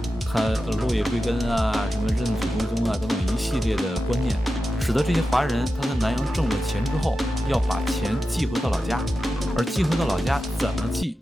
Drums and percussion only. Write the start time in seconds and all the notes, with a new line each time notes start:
0.04 closed hi-hat, ride
0.21 kick, closed hi-hat, ride, shaker
0.38 snare, closed hi-hat, ride
0.47 kick
0.55 open hi-hat, ride, shaker
0.64 snare
0.72 closed hi-hat, ride
0.81 snare, shaker
0.89 kick, snare, closed hi-hat, ride, shaker
0.98 snare
1.06 snare, closed hi-hat, ride
1.23 snare, closed hi-hat, ride, shaker
1.40 closed hi-hat, ride
1.49 snare
1.57 kick, closed hi-hat, ride, shaker
1.74 snare, closed hi-hat, ride
1.92 open hi-hat, ride, shaker
2.00 snare
2.09 kick, closed hi-hat, ride
2.17 snare, shaker
2.26 closed hi-hat, ride, shaker
2.34 snare
2.43 snare, closed hi-hat, ride
2.51 snare
2.60 snare, closed hi-hat, ride, shaker
2.77 snare, closed hi-hat, ride
2.85 snare, ride
2.94 kick, closed hi-hat, shaker
3.02 snare, ride
3.11 snare, closed hi-hat, ride
3.19 kick, snare
3.28 snare, open hi-hat, ride, shaker
3.36 snare
3.45 closed hi-hat, ride
3.54 snare, shaker
3.62 kick, snare, closed hi-hat, ride, shaker
3.71 snare
3.79 snare, closed hi-hat, ride
3.96 closed hi-hat, ride, shaker
4.13 closed hi-hat, ride
4.22 snare
4.30 kick, closed hi-hat, ride, shaker
4.47 snare, closed hi-hat, ride
4.56 snare
4.64 open hi-hat, ride, shaker
4.73 snare
4.81 kick, closed hi-hat, ride
4.90 snare, shaker
4.98 closed hi-hat, ride, shaker
5.07 snare
5.15 snare, closed hi-hat, ride
5.24 snare
5.32 closed hi-hat, ride, shaker
5.41 snare
5.49 closed hi-hat, ride
5.66 kick, closed hi-hat, ride, shaker
5.84 snare, closed hi-hat, ride
5.92 kick
6.01 open hi-hat, ride, shaker
6.09 snare
6.18 closed hi-hat, ride
6.26 snare, shaker
6.35 kick, snare, closed hi-hat, ride, shaker
6.43 snare
6.52 snare, closed hi-hat, ride
6.69 snare, closed hi-hat, ride, shaker
6.86 closed hi-hat, ride
6.94 snare
7.03 kick, closed hi-hat, ride, shaker
7.20 snare, closed hi-hat, ride
7.37 open hi-hat, ride, shaker
7.46 snare
7.54 kick, closed hi-hat, ride
7.63 snare, shaker
7.71 closed hi-hat, ride, shaker
7.80 snare
7.88 snare, closed hi-hat, ride
7.97 snare
8.05 snare, closed hi-hat, ride, shaker
8.14 snare
8.22 closed hi-hat, ride
8.39 kick, closed hi-hat, ride, shaker
8.56 snare, closed hi-hat, ride
8.65 kick
8.73 snare, open hi-hat, ride, shaker
8.82 snare
8.90 snare, closed hi-hat, ride
8.99 snare, shaker
9.07 kick, snare, closed hi-hat, ride, shaker
9.16 snare
9.24 snare, closed hi-hat, ride
9.41 snare, closed hi-hat, ride, shaker
9.50 snare
9.59 snare, closed hi-hat, ride
9.67 snare, ride, shaker
9.76 kick, snare, closed hi-hat, ride, shaker
9.84 snare, ride
9.93 snare, closed hi-hat, ride
10.01 snare, ride, shaker
10.10 snare, open hi-hat, ride, shaker
10.18 snare, ride
10.27 kick, closed hi-hat, crash, ride
10.35 snare, shaker
10.44 closed hi-hat, ride, shaker
10.52 snare
10.61 snare, closed hi-hat, ride
10.69 snare
10.78 closed hi-hat, ride, shaker
10.86 snare
10.95 closed hi-hat, ride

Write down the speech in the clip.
他落叶归根啊，什么认祖归宗啊等等一系列的观念。使得这些华人他在南洋挣了钱之后，要把钱寄回到老家，而寄回到老家怎么寄？